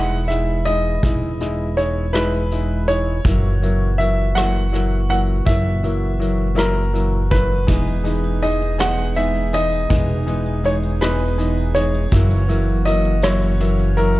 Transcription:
Already playing: E1 E3 G#3 D#4 E4 F#5
0.28 G#3 D#4 E4 E5, cross-stick, closed hi-hat
0.65 G#3 D#4 E4 D#5, closed hi-hat
1.03 E1 G#3 D#4 E4, kick, closed hi-hat
1.40 G#3 D#4 E4, cross-stick, closed hi-hat
1.77 G#3 D#4 E4 C#5, closed hi-hat
2.13 G#3 D#4 E4 B4, cross-stick, closed hi-hat
2.51 G#3 D#4 E4, closed hi-hat
2.88 G#3 D#4 E4 C#5, closed hi-hat
3.25 F#1 A#2 E3 F#3 A#3 E4 F#4, kick, closed hi-hat
3.62 F#3 A#3 E4, closed hi-hat
3.98 F#3 A#3 E4 E5, closed hi-hat
4.35 F#3 A#3 E4 F#5, cross-stick, closed hi-hat
4.72 F#3 A#3 E4, cross-stick, closed hi-hat
5.09 F#3 A#3 E4 F#5, closed hi-hat
5.45 F#1 F#3 A#3 E4 E5, kick, closed hi-hat
5.83 F#3 A#3 E4, closed hi-hat
6.19 F#3 A#3 E4, closed hi-hat
6.55 F#3 A#3 E4 A#4, cross-stick, closed hi-hat
6.93 F#3 A#3 E4, closed hi-hat
7.31 F#3 A#3 E4 B4, kick, closed hi-hat
7.67 E1 E3 G#3 B3 D#4 G#4, kick, closed hi-hat
7.86 D#4
8.04 E3 G#3 B3 D#4, closed hi-hat
8.24 D#4
8.42 E3 G#3 D#4 G#4 D#5, closed hi-hat
8.61 D#4
8.78 E3 G#3 B3 D#4 G#4 F#5, cross-stick, closed hi-hat
8.98 D#4
9.16 E3 G#3 B3 D#4 E5, closed hi-hat
9.35 D#4
9.53 E3 G#3 D#4 G#4 D#5, closed hi-hat
9.72 D#4
9.90 E1 E3 G#3 B3 D#4 G#4, kick, closed hi-hat
10.09 D#4
10.26 E3 G#3 B3 D#4, closed hi-hat
10.46 D#4
10.64 E3 G#3 D#4 G#4 C#5, closed hi-hat
10.83 D#4
11.00 E3 G#3 B3 D#4 G#4 B4, cross-stick, closed hi-hat
11.20 D#4
11.38 E3 G#3 B3 D#4, closed hi-hat
11.57 D#4
11.75 E3 G#3 D#4 G#4 C#5, closed hi-hat
11.95 D#4
12.11 F#1 E3 F#3 A#3 E4 F#4, kick, closed hi-hat
12.31 C#4
12.48 F#3 A#3 E4, closed hi-hat
12.68 C#4
12.85 F#3 A#3 E4 F#4 D#5, closed hi-hat
13.05 C#4
13.22 E3 F#3 A#3 E4 F#4 C#5, cross-stick, closed hi-hat
13.42 C#4
13.60 F#3 A#3 E4, closed hi-hat
13.79 C#4
13.97 F#3 A#3 E4 F#4 A#4, closed hi-hat
14.16 C#4

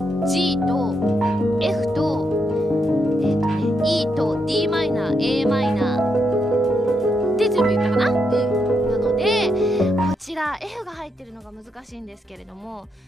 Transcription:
Already playing: F#2 C#3 C#4 B4 C#5 F#5
0.22 C#4 E5
0.62 C#3 F#5
1.02 G#2 A#4
1.21 A#5
1.40 A#3 A#4
1.61 D#5
1.78 A#4
1.96 D#3
2.14 A#4
2.31 G#4
2.51 A#4
2.70 D#3
2.88 C#3 D#4
3.06 A#4
3.24 G#2 D#3
3.43 A#5
3.62 A#3 A#4
3.80 D#5
3.99 A#4
4.17 D#3
4.35 A#4
4.54 G#4
4.73 A#4
4.90 D#3
5.09 C#3 D#4
5.28 A#4
5.45 G#2 B4
5.63 G#5
5.80 B3 B4
5.98 E5
6.14 B4
6.32 G#4
6.51 B4
6.70 A#4
6.88 B4
7.03 G#4
7.23 F#4
7.41 G#4
7.58 G#2 B4 B5 E6
7.64 B6
7.77 G#5
7.96 B3 B4
8.15 E5
8.32 B4
8.51 G#4
8.70 B4
8.86 A#4
9.05 B4
9.24 G#4
9.41 F#4
9.60 G#4
9.80 F#2 C#5
9.98 A#5

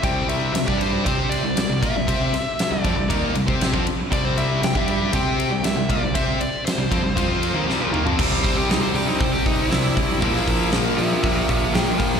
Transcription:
0.02 C2 C3 G3 C4 G5, kick, ride
0.29 E5, ride
0.54 C2 C3 G3 E5, snare, ride
0.67 G2 G3 D4 G4 D5, kick
0.78 C5, ride
1.05 C3 C4 G4 C5, kick, ride
1.30 D5, ride
1.43 C2 C3 G3
1.56 C2 C3 G3, snare, ride
1.69 C2 C3 G3
1.82 A#2 A#3 F4 E5, kick, ride
1.95 C2 C3 G3
2.08 C3 C4 G4 C5, kick, ride
2.33 muted distorted electric guitar stroke, muted picked electric bass stroke, muted overdriven electric guitar stroke, snare, ride
2.59 snare, ride
2.71 C2 C3 G3
2.81 F2 F3 C4 D5, kick, ride
2.96 C2 C3 G3
3.09 D#2 D#3 A#3 D#4, kick, ride
3.35 C2 C3 G3, ride
3.47 C3 C4 G4 C5, kick
3.61 snare, ride
3.73 F2 F3 C4, kick
3.87 ride
4.11 C2 C3 G3 C4 D5, kick, ride
4.25 C5
4.38 E5, ride
4.62 C2 C3 G3 G5, snare, ride
4.74 G2 G3 D4 G4 E5, kick
4.88 E5, ride
5.12 C3 C4 G4 C5 G5, kick, ride
5.40 ride
5.51 C2 C3 G3
5.63 C2 C3 G3 E5, snare, ride
5.76 C2 C3 G3
5.89 A#2 A#3 F4 D5, kick, ride
6.01 C2 C3 G3
6.14 C3 C4 G4 C5 E5, kick, ride
6.40 D5, muted overdriven electric guitar stroke, muted distorted electric guitar stroke, muted picked electric bass stroke, ride
6.66 C5, snare, ride
6.78 C2 C3 G3
6.91 F2 F3 C4, kick, ride
7.02 C2 C3 G3
7.15 F2 F3 C4 F4, kick, ride
7.43 ride
7.53 D#2 D#3 A#3
7.66 C2 C3 G3, snare
7.79 A#1 A#2 F3
7.92 D#2 D#3 A#3, mid tom
8.04 F2 F3 C4, floor tom
8.18 C2 C3 G3 C4, kick, crash
8.43 C2 C5, kick, open hi-hat
8.56 G4
8.68 C2 D#4, snare, open hi-hat
8.81 C5
8.94 C2 C3 G3 C4 G4, open hi-hat
9.07 D#4
9.18 C2 C5, kick, open hi-hat
9.32 G4
9.46 C2 D#4, kick, open hi-hat
9.71 C2 E4, snare, open hi-hat
9.86 snare
9.96 C2 C3 G3 C4, kick, open hi-hat
10.21 A#1 A#2 F3 A#3, kick, open hi-hat
10.36 snare
10.47 A#1, kick, open hi-hat
10.72 A#1, snare, open hi-hat
10.97 A#1 A#2 F3 A#3 G4 E5, open hi-hat
11.23 A#1 G4 E5, kick, open hi-hat
11.49 A#1 G4 E5, kick, open hi-hat
11.74 A#1 A#4 G5, snare, open hi-hat
11.98 A#1 A#2 F3 A#3 A#4 G5, kick, open hi-hat

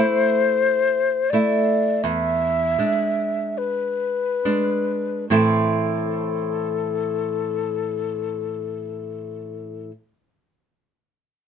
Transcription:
Already playing: A3 E4 C5
1.30 A3 E4 D5
2.03 E2 E5
2.78 G#3 D4
3.58 B4
4.45 G#3 D4
5.30 A2 E3 C4 E4 A4 C5

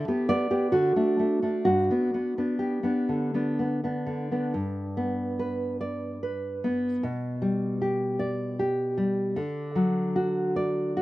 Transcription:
Already playing: A4
0.08 B3 G4
0.29 B3 D5
0.51 B3 G4
0.72 D3 F#4
0.96 A3 D4
1.20 A3
1.42 A3 D4
1.65 G2 F#4
1.91 B3 D4
2.14 B3
2.38 B3 D4
2.59 G4
2.83 B3 D4
3.09 D3
3.34 B3 D4
3.59 B3
3.84 B3 D4
4.06 D3
4.32 B3 D4
4.54 G2
4.97 B3
5.39 B4
5.81 D5
6.23 B4
6.64 B3
7.03 B2
7.42 G3
7.82 G4
8.19 D5
8.59 G4
8.98 G3
9.36 D3
9.75 F#3
10.16 F#4
10.56 D5
10.97 F#4

